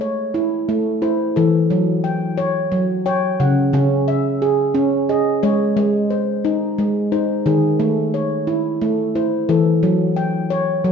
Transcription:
Already playing: A3
0.01 C#5
0.34 E4
0.69 A3
1.02 E4 C5
1.36 E3 A4
1.70 F#3
2.04 G5
2.38 C#5
2.72 F#3
3.06 C#5 G5
3.40 C#3 F#5
3.73 C#3 C#4
4.08 E5
4.42 G#4
4.75 C#4
5.09 G#4 D#5
5.43 G#3 C#5
5.77 G#3
6.10 C5
6.45 D#4
6.78 G#3
7.12 D#4 C5
7.46 D#3 G#4
7.80 A3
8.14 C#5
8.47 E4
8.81 A3
9.15 E4 C5
9.49 E3 A4
9.83 F#3
10.16 G5
10.50 C#5
10.84 F#3

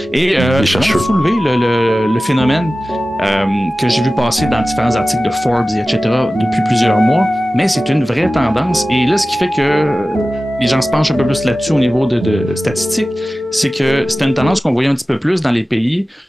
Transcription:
Already playing: G#2 G#3 F4 C#5
0.38 F#2
0.87 A3 F#4 C#5 C#6
1.38 B5
1.88 A3 F#4 C#5
2.39 C#2 A5
2.89 A3 F#4 C#5
3.39 G#5
3.88 A3 F#4 C#5
4.36 D2 F#5
4.88 A3 F#4 D5
5.86 A3 F#4 D5 E5
6.34 A2 F#5
6.82 A3 F#4 D5
7.75 A3 F#4 D5
8.22 D#2 G#5
8.70 G#3 F#4 C5
9.68 G#3 F#4 C5
10.14 C#2 E5
10.64 A3 F#4 C#5
11.15 C#2 D5
11.66 G#3 F4 B4
12.20 F#2 A4
12.76 A3 F#4 A4
13.86 A3 F#4 A4
14.40 C#2

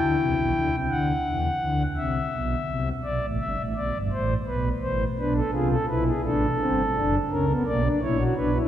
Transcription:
Already playing: E4 G5
0.01 D2 D3
0.18 C2 C3
0.36 B1 B2
0.54 D2 D3
0.72 C2 C3
0.90 D2 D3 F#5
1.26 E2 E3
1.61 D2 D3
1.96 C2 C3 E5
2.33 B1 B2
2.68 C2 C3
3.04 B1 B2 D5
3.22 A1 A2
3.40 G1 G2 E5
3.58 A1 A2
3.76 B1 B2 D5
3.94 G1 G2
4.12 A1 A2 C5
4.47 B1 B2 B4
4.83 A1 A2 C5
5.18 B1 B2 D4 B4
5.36 A4
5.53 C2 C3 F4 G#4
5.71 A4
5.89 B1 B2 E4 B4
6.07 G#4
6.24 A1 A2 D4 A4
6.60 G1 G2 C4
6.96 F#1 F#2 D4
7.30 C#2 C#3 C#4 A#4
7.48 B3
7.66 B1 B2 A#3 D5
7.84 D4
8.02 A#1 A#2 E4 C#5
8.19 F#4
8.36 B1 B2 D4 B4
8.54 E4

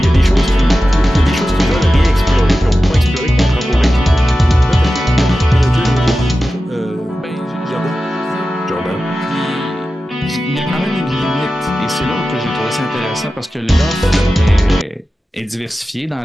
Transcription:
Already playing: E3 A3 C#4 E4 F#4 A4
0.03 E3, kick, closed hi-hat
0.15 F#1 F#3, kick, closed hi-hat
0.26 closed hi-hat
0.37 F#3, snare, closed hi-hat, low conga
0.48 F#1 B3, closed hi-hat, muted conga
0.59 E3, closed hi-hat
0.70 snare, closed hi-hat
0.82 F#1, closed hi-hat
0.93 closed hi-hat, muted conga, high conga
1.04 snare, closed hi-hat
1.15 F#1 F#3, kick, closed hi-hat
1.26 snare, closed hi-hat, muted conga, high conga, low conga
1.37 snare, closed hi-hat
1.49 F#1, closed hi-hat
1.60 A3, snare, closed hi-hat
1.71 F#3 A3 C#4 E4 F#4 A4, snare, closed hi-hat, muted conga, high conga
1.82 E3, kick, closed hi-hat
1.94 F#1 F#3, kick, closed hi-hat
2.05 closed hi-hat
2.16 F#3, closed hi-hat
2.27 F#1 B3, snare, closed hi-hat
2.39 E3, closed hi-hat
2.50 snare, closed hi-hat, open hi-hat
2.61 F#1, closed hi-hat
2.71 closed hi-hat, high conga
2.83 snare, closed hi-hat
2.94 B1 D3 A3 B3, kick, closed hi-hat
3.05 closed hi-hat, muted conga, high conga, low conga
3.17 closed hi-hat
3.28 B1, closed hi-hat
3.39 D4, snare, closed hi-hat
3.49 B3 D4 F#4 A4 B4 D5, closed hi-hat, muted conga, high conga
3.61 A3, closed hi-hat
3.73 B1 B3, closed hi-hat
3.84 snare, closed hi-hat
3.95 B3, closed hi-hat, low conga
4.06 B1 E4, kick, closed hi-hat, muted conga
4.17 A3, closed hi-hat
4.29 closed hi-hat
4.40 B1, kick, closed hi-hat
4.50 kick, closed hi-hat, muted conga, high conga
4.62 closed hi-hat
4.73 B1 B3, kick, closed hi-hat
4.84 snare, closed hi-hat, muted conga, high conga, low conga
4.96 snare, closed hi-hat
5.07 B1, closed hi-hat
5.18 D4, snare, closed hi-hat
5.29 B3 D4 F#4 A4 B4 D5, snare, closed hi-hat, muted conga, high conga
5.40 A3, kick, closed hi-hat
5.52 B1 B3, kick, closed hi-hat
5.63 closed hi-hat
5.74 B3, closed hi-hat
5.85 B1 B3, snare, closed hi-hat
5.96 D4 E4 F#4 A4 B4 E5, closed hi-hat
6.08 D4, snare, closed hi-hat, open hi-hat
6.19 B1 B3, closed hi-hat
6.30 closed hi-hat, high conga
6.41 snare, closed hi-hat
6.53 E3 F#3 A3 C#4 F#4
6.97 A3
7.08 F#3 A3 C#4 E4 F#4 A4
7.20 E3
7.31 F#3
7.54 F#3
7.65 B3
7.76 E3
8.32 F#3
8.76 A3
8.88 F#3 A3 C#4 E4 F#4 A4
8.99 E3
9.10 F#3
9.32 F#3
9.43 B3
9.55 E3
10.11 D3 A3 B3
10.22 muted conga, high conga, low conga
10.55 D4
10.66 B3 D4 F#4 A4 B4 D5, muted conga, high conga
10.78 A3
10.89 B3
11.12 B3, low conga
11.22 E4, muted conga
11.34 A3
11.67 muted conga, high conga
11.90 B3
12.01 muted conga, high conga, low conga
12.34 D4
12.45 B3 D4 F#4 A4 B4 D5, muted conga, high conga
12.57 A3
12.68 B3
12.91 B3
13.02 E4
13.13 A3
13.69 F#1 E3 F#3 A3 C#4 F#4, kick, closed hi-hat, crash
13.80 closed hi-hat, muted conga, low conga
13.91 closed hi-hat
14.03 F#1 B4, closed hi-hat
14.14 A3 B4, snare, clap, closed hi-hat
14.25 F#3 A3 C#4 E4 F#4 A4, closed hi-hat, muted conga, high conga
14.36 E3, kick, closed hi-hat
14.47 F#1 F#3, kick, closed hi-hat
14.58 closed hi-hat
14.70 F#3, snare, closed hi-hat, low conga

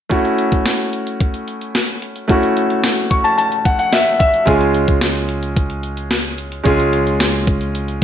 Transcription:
0.09 A3 C#4 E4 F#4, kick, closed hi-hat
0.25 closed hi-hat
0.38 closed hi-hat
0.52 kick, closed hi-hat
0.66 snare, closed hi-hat
0.80 closed hi-hat
0.93 closed hi-hat
1.07 closed hi-hat
1.20 kick, closed hi-hat
1.34 closed hi-hat
1.48 closed hi-hat
1.61 closed hi-hat
1.75 snare, closed hi-hat
1.89 closed hi-hat
2.02 closed hi-hat
2.16 closed hi-hat
2.28 A3 C#4 E4 F#4, kick, closed hi-hat
2.43 closed hi-hat
2.57 closed hi-hat
2.70 closed hi-hat
2.84 snare, closed hi-hat
2.98 closed hi-hat
3.10 C#6, kick, closed hi-hat
3.24 A5, closed hi-hat
3.38 A5, closed hi-hat
3.52 closed hi-hat
3.65 F#5, kick, closed hi-hat
3.79 F#5, closed hi-hat
3.92 E5, snare, closed hi-hat
4.07 closed hi-hat
4.20 E5, kick, closed hi-hat
4.34 closed hi-hat
4.46 C#2 G#3 C#4 F4 G#4, kick, closed hi-hat
4.61 closed hi-hat
4.74 closed hi-hat
4.88 kick, closed hi-hat
5.01 snare, closed hi-hat
5.15 closed hi-hat
5.29 closed hi-hat
5.43 closed hi-hat
5.57 kick, closed hi-hat
5.70 closed hi-hat
5.83 closed hi-hat
5.97 closed hi-hat
6.11 snare, closed hi-hat
6.25 closed hi-hat
6.38 closed hi-hat
6.52 closed hi-hat
6.64 C#2 G#3 C#4 F4 G#4, kick, closed hi-hat
6.80 closed hi-hat
6.93 closed hi-hat
7.07 closed hi-hat
7.20 snare, closed hi-hat
7.34 closed hi-hat
7.47 kick, closed hi-hat
7.61 closed hi-hat
7.75 closed hi-hat
7.88 closed hi-hat

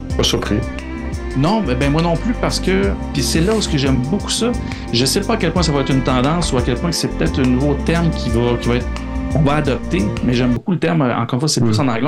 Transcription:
Already playing: C5, swell
0.09 C2 F3 C4 C5 D5 G5 A#5, kick, open hi-hat, shaker
0.29 shaker
0.44 C2 D4, shaker
0.62 C4, kick, open hi-hat, shaker
0.78 G3 E4, finger snap, open hi-hat, shaker
0.96 A#3, udu, shaker
1.06 G4
1.12 C2 F4, kick, open hi-hat, shaker
1.30 G1, open hi-hat, shaker
1.46 D4 F4, open hi-hat, shaker
1.64 C2 C4, shaker
1.80 G1, open hi-hat, udu, shaker
1.98 G1, finger snap, open hi-hat, shaker
2.15 C4, open hi-hat, shaker
2.33 C4, shaker
2.49 G3 A#3, open hi-hat, shaker
2.57 C4
2.65 A#3 C4, open hi-hat, shaker
2.83 C2 A3, kick, open hi-hat, shaker
3.02 shaker
3.17 C2 F4, shaker
3.35 C4, kick, open hi-hat, shaker
3.51 finger snap, open hi-hat, shaker
3.68 udu, shaker
3.85 C2 A#3, kick, open hi-hat, shaker
4.03 G1 C4, open hi-hat, shaker
4.19 G3 C4, kick, open hi-hat, shaker
4.37 C2 A#3, shaker
4.53 G1, open hi-hat, udu, shaker
4.71 G1, finger snap, kick, open hi-hat, udu, shaker
4.87 F4, open hi-hat, shaker
5.05 C4, shaker
5.22 open hi-hat, shaker
5.40 open hi-hat, shaker
5.56 F1 E4 A4 A5, kick, open hi-hat, shaker
5.73 C4, shaker
5.90 F1 G3, shaker
6.07 A3, kick, open hi-hat, shaker
6.24 D4, finger snap, open hi-hat, shaker
6.42 udu, shaker
6.58 F1 F4, kick, open hi-hat, shaker
6.76 C2 C4, open hi-hat, shaker
6.92 C4, open hi-hat, shaker
7.10 F1, shaker
7.26 F2, open hi-hat, udu, shaker
7.44 C2 C4, finger snap, open hi-hat, shaker
7.60 G3, open hi-hat, shaker
7.78 A3, shaker
7.94 D4, open hi-hat, shaker
8.12 open hi-hat, shaker
8.28 A#1 F4 D5 A#5, kick, open hi-hat, shaker
8.47 C4, shaker
8.63 A#1, shaker
8.80 kick, open hi-hat, shaker
8.96 C4, finger snap, open hi-hat, shaker
9.14 C4, udu, shaker
9.30 A#1 G3, kick, open hi-hat, shaker
9.48 F1 A#3, open hi-hat, shaker
9.65 A#3, kick, open hi-hat, shaker
9.83 A#1, shaker
9.98 A#2 F4, open hi-hat, udu, shaker
10.16 F1 C4, finger snap, kick, open hi-hat, udu, shaker
10.33 D4, open hi-hat, shaker
10.51 A#1, shaker

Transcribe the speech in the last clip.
Pas surpris. Non, mais ben moi non plus parce que puis c'est là où ce que j'aime beaucoup ça. Je sais pas à quel point ça va être une tendance ou à quel point que c'est peut-être un nouveau terme qui va qui va être qu'on va adopter, mais j'aime beaucoup le terme, encore une fois, c'est plus en anglais,